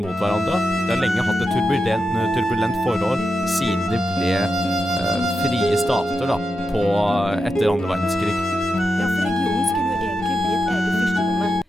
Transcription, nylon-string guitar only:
\new Staff \with { instrumentName = "Nylon-string guitar" } { \time 4/4 \key fis \minor \tempo 4 = 62 << { a16 e'8 e'8 a16 e'16 a'8 e'8 e'8 a16 e'16 a'16 | r16 cis'8 cis'8 b16 cis'16 gis'8 cis'8 cis'8 b16 cis'16 gis'16 | r16 e'8 e'8 a16 e'16 a'8 e'8 e'8 a16 e'16 a'16 | } \\ { fis,8 fis8 fis4 fis,8 fis8 fis4 | fis,8 eis8 eis4 fis,8 eis8 eis4 | fis,8 fis8 fis4 fis,8 fis8 fis4 | } >> }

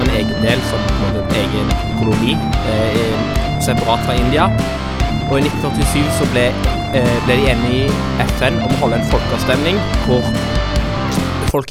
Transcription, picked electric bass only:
\new Staff \with { instrumentName = "Picked electric bass" } { \clef bass \time 4/4 \key d \minor \tempo 4 = 146 f,,16 d,,8 d,,16 d,,4 c,8 d,,8 c,4 | d,,16 d,,16 d,,8 g,,16 d,,8 d,,16 f,,4 g,,4 | f,,16 d,,8 d,,16 d,,4 c,8 d,,8 c,4 | d,,16 d,,16 d,,8 g,,16 d,,8 d,,16 f,,4 g,,4 |
f,,16 d,,8 d,,16 d,,4 c,8 d,,8 c,4 | d,,16 d,,16 d,,8 g,,16 d,,8 d,,16 f,,4 g,,4 | f,,16 d,,8 d,,16 d,,8 g,,8 d,,16 a,,16 c,8 f,,8. c,16 | }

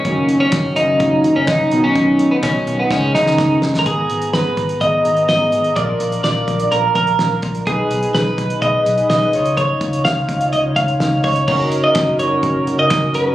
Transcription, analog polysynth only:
\new Staff \with { instrumentName = "Analog polysynth" } { \time 4/4 \key fis \major \tempo 4 = 126 <dis fis ais cis'>2.~ <dis fis ais cis'>8 <dis fis b dis'>8~ | <dis fis b dis'>2 <dis gis cis' dis'>2 | <b gis' ais''>1 | <d' eis' ais'>1 |
<dis' gis' b'>2.~ <dis' gis' b'>8 <dis' eis' cis''>8~ | <dis' eis' cis''>1 | <cis' dis' fis' ais'>1 | }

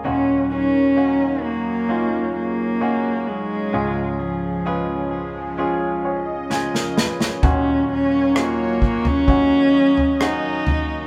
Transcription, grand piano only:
<<
  \new Staff \with { instrumentName = "Grand piano" } { \time 4/4 \key dis \minor \tempo 4 = 65 << { r1 | r2 r8 cis''8 <eis' gis' gis''>16 ais'16 <gis' b'>16 <ais' cis''>16~ | <ais' cis''>16 r2. r8. | } \\ { <cis' dis' fis'>4 <cis' dis' fis'>4 <cis' dis' eis'>4 <cis' dis' fis'>4 | <cis' eis' gis'>4 <cis' eis' b'>4 <cis' eis' gis'>4 r4 | <cis' dis' fis'>4 <cis' dis' eis'>4 <cis' dis' fis'>4 <cis' dis' fis'>4 | } >> }
  \new Staff \with { instrumentName = "Grand piano" } { \clef bass \time 4/4 \key dis \minor <dis, ais,>1 | <cis, gis,>1 | <dis, ais,>1 | }
>>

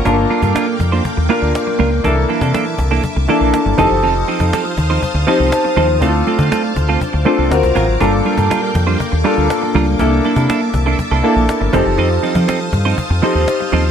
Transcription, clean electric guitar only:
\new Staff \with { instrumentName = "Clean electric guitar" } { \time 4/4 \key g \minor \tempo 4 = 121 <bes d' f' bes'>8 <bes d' f' bes'>16 <bes d' f' bes'>16 <bes d' f' bes'>8 r16 <bes d' f' c''>16 r8 <bes d' f' bes'>16 <bes d' f' bes'>16 r8 <bes d' f' bes'>8 | <e bes d' a'>8 <e bes d' a'>16 <e bes d' a'>16 <e bes d' a'>8 r16 <e bes d' a'>16 r8 <e bes d' a'>16 <e bes d' a'>16 r8 <f c' ees' a'>8 | <f c' ees' a'>8 <f c' ees' a'>16 <f c' ees' a'>16 <f c' ees' a'>8 r16 <f c' ees' c''>16 r8 <f c' ees' a'>16 <f c' ees' a'>16 r8 <f c' ees' a'>8 | <a c' f' a'>8 <a c' f' a'>16 <a c' f' a'>16 <a c' f' a'>8 r16 <a c' f' a'>16 r8 <a c' f' a'>16 <a c' f' a'>16 r8 <fis c' eis' ais'>8 |
<g d' f' bes'>8 <g d' f' bes'>16 <g d' f' bes'>16 <g d' f' bes'>8 r16 <g d' f' c''>16 r8 <g d' f' bes'>16 <g d' f' bes'>16 r8 <g d' f' bes'>8 | <bes d' e' a'>8 <bes d' e' a'>16 <bes d' e' a'>16 <bes d' e' a'>8 r16 <bes d' e' a'>16 r16 <bes d' e' a'>16 <bes d' e' a'>8 r8 <f c' ees' a'>8 | <f c' ees' a'>8 <f c' ees' a'>16 <f c' ees' a'>16 <f c' ees' a'>8 r16 <f c' ees' c''>16 r8 <f c' ees' a'>16 <f c' ees' a'>16 r8 <f c' ees' a'>8 | }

